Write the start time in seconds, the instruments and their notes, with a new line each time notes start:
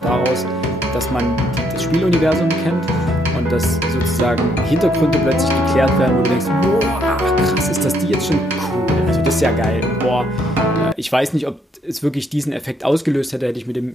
Already playing: picked electric bass F#2
0.07 grand piano F#3 F#4 F#5, trombone A3, high bongo, high conga
0.26 high bongo, high conga, high timbale, claves
0.45 grand piano A3 A4 C#5, high bongo, high conga
0.63 high bongo, high conga, high timbale
0.82 picked electric bass C#2, grand piano A3 A4 C#5, high bongo, high conga, high timbale, claves
1.01 high bongo, high conga
1.20 grand piano A3 A4 C#5, high conga, high timbale
1.38 picked electric bass B1, high bongo, low bongo, high conga, high timbale
1.57 grand piano E3 E4 E5, high bongo, high conga, high timbale, claves
1.76 grand piano E3 E4 E5, high bongo, high conga
1.94 high bongo, high conga, high timbale
2.13 grand piano A3 A4 B4, high bongo, high conga, high timbale, claves
2.32 picked electric bass F#2, grand piano E3 E4 E5, high bongo, high conga, high timbale
2.51 high bongo, high conga, high timbale, claves
2.70 grand piano A3 A4 B4, high conga
2.88 picked electric bass E2, grand piano A3 A4 B4, high bongo, low bongo, high conga, high timbale
3.07 grand piano E3 E4 E5, high bongo, high conga
3.25 high bongo, high conga, high timbale, claves
3.45 grand piano G#3 G#4 B4, high bongo
3.63 high bongo, low conga, high timbale
3.82 picked electric bass E2, grand piano G#3 G#4 B4, high bongo, high timbale, claves
4.01 high bongo, low conga
4.19 grand piano G#3 G#4 B4, low conga, high timbale
4.38 picked electric bass A1, high bongo, low bongo, low timbale
4.57 grand piano E3 E4 E5, high bongo, low conga, low timbale, claves
4.76 grand piano E3 E4 E5, trombone E4, high bongo, high conga
4.95 trombone E4, high bongo, high conga, high timbale
5.13 grand piano G#3 G#4 A4, high bongo, high conga, high timbale, claves
5.32 picked electric bass E2, grand piano E3 E4 E5, trombone C#4, high bongo, high conga, high timbale
5.50 high bongo, high conga, high timbale, claves
5.70 grand piano G#3 G#4 A4, high conga
5.88 picked electric bass F#2, grand piano G#3 G#4 A4, high bongo, low bongo, high conga, high timbale
6.07 grand piano E3 E4 E5, trombone B3, high bongo, high conga
6.25 trombone A#3, high bongo, high conga, high timbale, claves
6.44 grand piano A#3 A#4 C#5, trombone C#4, high bongo, high conga
6.63 high bongo, high conga, high timbale
6.81 picked electric bass C#2, grand piano A#3 A#4 C#5, trombone C#4, high bongo, high conga, high timbale, claves
7.01 trombone E4, high bongo, high conga
7.19 grand piano A#3 A#4 C#5, trombone F#4, high conga, high timbale
7.38 picked electric bass F#2, high bongo, low bongo, high conga, high timbale, low timbale
7.57 grand piano D3 D4 D5, high bongo, high conga, high timbale, claves
7.76 grand piano D3 D4 D5, high bongo, high conga
7.94 high bongo, high conga, high timbale
8.13 grand piano F#3 F#4 A4, high bongo, high conga, high timbale, claves
8.32 picked electric bass F#2, grand piano D3 D4 D5, high bongo, high conga, high timbale
8.51 high bongo, high conga, high timbale, claves
8.70 grand piano F#3 F#4 A4, high conga
8.88 picked electric bass E2, grand piano F#3 F#4 A4, high bongo, low bongo, high conga, high timbale, low timbale
9.07 grand piano E3 E4 E5, high bongo, high conga
9.26 high bongo, high conga, high timbale, claves
9.45 grand piano G#3 G#4 B4, high bongo, high conga, high timbale
9.64 high bongo, high conga
9.82 picked electric bass B1, grand piano G#3 G#4 B4, high bongo, high conga, claves
10.01 high conga, low timbale
10.20 grand piano G#3 G#4 B4, high conga
10.38 picked electric bass A1, low bongo, high conga
10.57 grand piano E3 E4 E5, trombone A3, low bongo, high conga, low timbale, claves
10.76 grand piano E3 E4 E5, high bongo, high conga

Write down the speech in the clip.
daraus, dass man die, das Spieluniversum kennt und dass sozusagen Hintergründe plötzlich geklärt werden, wo du denkst, boah, ach krass, ist das die jetzt schon cool? Also das ist ja geil. Und boah, äh, ich weiß nicht, ob es wirklich diesen Effekt ausgelöst hätte, hätte ich mit dem